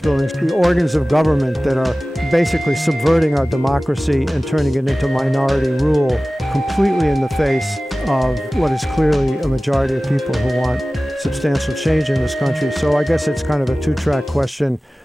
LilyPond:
<<
  \new Staff \with { instrumentName = "Pan flute" } { \time 4/4 \key des \lydian \tempo 4 = 99 des''4 c''4 c''4. f''8~ | f''4. r2 r8 | ees''4 c''4 ees''8 g''4. | g''16 f''8. ees''4 g''8 g''4 r8 |
c''4 ees''4 des''8 c''8 des''8 ees''8~ | ees''2. r4 | }
  \new Staff \with { instrumentName = "Tine electric piano" } { \time 4/4 \key des \lydian <des' f' aes' c''>8 r16 <des' f' aes' c''>8. r16 <des' f' aes' c''>8 r16 <des' f' aes' c''>8 r16 <des' f' aes' c''>8 r16 | <ees' f' g' bes'>8 r16 <ees' f' g' bes'>8. r16 <ees' f' g' bes'>8 r16 <ees' f' g' bes'>8 r16 <ees' f' g' bes'>8 r16 | <ees' g' bes' c''>8 r16 <ees' g' bes' c''>8. r16 <ees' g' bes' c''>8 r16 <ees' g' bes' c''>8 r16 <ees' g' bes' c''>8 r16 | <ees' g' aes' c''>8 r16 <ees' g' aes' c''>8. r16 <ees' g' aes' c''>8 r16 <ees' g' aes' c''>8 r16 <ees' g' aes' c''>8 r16 |
<des' f' aes' c''>8 r16 <des' f' aes' c''>8. r16 <des' f' aes' c''>8 r16 <des' f' aes' c''>8 r16 <des' f' aes' c''>8 r16 | <ees' f' g' bes'>8 r16 <ees' f' g' bes'>8. r16 <ees' f' g' bes'>8 r16 <ees' f' g' bes'>8 r16 <ees' f' g' c''>8 r16 | }
  \new Staff \with { instrumentName = "Analog synth bass" } { \clef bass \time 4/4 \key des \lydian des,16 r16 des16 r16 des,16 r16 des,16 r16 des,16 r16 des16 r16 des,16 r16 des,16 r16 | ees,16 r16 ees16 r16 ees,16 r16 ees,16 r16 ees,16 r16 ees,16 ees,16 ees,16 r16 ees,16 r16 | c,16 r16 c16 r16 c,16 r16 c,16 r16 c,16 r16 c16 r16 c,16 r16 g,,16 r16 | aes,,16 r16 aes,16 r16 aes,,16 r16 aes,,16 r16 aes,,16 r16 aes,,16 aes,,16 aes,,16 r16 aes,,16 r16 |
des,16 r16 des16 r16 des,16 r16 des,16 r16 des,16 r16 des16 r16 des,16 r16 des,16 r16 | ees,16 r16 ees16 r16 ees,16 r16 ees,16 r16 ees,16 r16 ees,16 ees,16 ees,16 r16 ees,16 r16 | }
  \new DrumStaff \with { instrumentName = "Drums" } \drummode { \time 4/4 <hh bd>16 hh16 hh16 hh16 <hc hh sn>16 hh16 hh16 hh16 <hh bd>16 hh16 <hh bd>16 hh16 <hc hh sn>16 hh16 <hh bd>16 hh16 | <hh bd>16 hh16 hh16 hh16 <hc hh sn>16 hh16 hh16 hh16 <hh bd>16 hh16 <hh bd>16 hh16 <hc hh sn>16 hh16 hho16 hh16 | <hh bd>16 hh16 hh16 hh16 <hc hh sn>16 hh16 hh16 hh16 <hh bd>16 hh16 <hh bd>16 hh16 <hc hh sn>16 hh16 <hh bd>16 hh16 | <hh bd>16 hh16 hh16 hh16 <hc hh sn>16 hh16 hh16 hh16 <hh bd>16 hh16 <hh bd>16 hh16 <hc hh sn>16 hh16 hh16 hh16 |
<hh bd>16 hh16 hh16 hh16 <hc hh sn>16 hh16 hh16 hh16 <hh bd>16 hh16 <hh bd>16 hh16 <hc hh sn>16 hh16 <hh bd>16 hh16 | <hh bd>16 hh16 hh16 hh16 <hc hh sn>16 hh16 hh16 hh16 <hh bd>16 hh16 <hh bd>16 hh16 <hc hh sn>16 hh16 hho16 hh16 | }
>>